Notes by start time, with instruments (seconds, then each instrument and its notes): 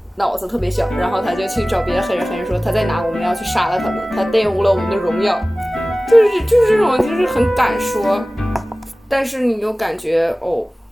0.58 upright bass G1
0.75 accordion B4
0.90 hollow-body jazz guitar B3 D4 G4 A4, accordion A4
1.07 accordion B4
1.24 hollow-body jazz guitar B3 D4 G4 A4, accordion D5
1.30 accordion C5 D5
1.42 accordion F#5
1.56 upright bass E1, accordion E5
1.88 hollow-body jazz guitar B3 D4 E4 G4, accordion D5
2.17 hollow-body jazz guitar B3 D4 E4 G4, accordion C5
2.35 accordion B4
2.51 upright bass A1
2.65 accordion C5
2.79 hollow-body jazz guitar A3 C4 E4 G4, accordion B4
2.96 accordion C5
3.12 hollow-body jazz guitar A3 C4 E4 G4, accordion E5
3.21 accordion E5 F#5
3.29 accordion G5
3.45 upright bass D2, accordion F#5
3.77 hollow-body jazz guitar A3 C4 D4 F#4, accordion E5
4.11 hollow-body jazz guitar A3 C4 D4 F#4, accordion D5
4.25 accordion C5
4.34 accordion C5 D5
4.44 upright bass F2
4.59 accordion B4
4.75 hollow-body jazz guitar A3 C4 E4, accordion A4
4.79 hollow-body jazz guitar F4
4.88 accordion C5
5.08 hollow-body jazz guitar A3 C4 E4 F4, accordion E5
5.24 accordion G5
5.42 upright bass E2
5.57 accordion F#5
5.73 hollow-body jazz guitar B3 C4 G4, accordion E5
5.77 hollow-body jazz guitar E4
5.90 accordion F#5
6.07 hollow-body jazz guitar B3 C4 E4 G4, accordion G5
6.25 accordion B5
6.39 upright bass D2
6.57 accordion B4
6.69 hollow-body jazz guitar A3 C4 D4 F#4
6.74 accordion A4
6.88 accordion B4
7.02 hollow-body jazz guitar A3 C4 D4 F#4
7.06 accordion D5
7.22 accordion C5
7.35 upright bass G1, accordion B4
7.68 hollow-body jazz guitar A3 B3 D4 G4
8.02 hollow-body jazz guitar A3 B3 D4 G4
8.37 upright bass G1, hollow-body jazz guitar A3 B3 D4 G4, accordion G4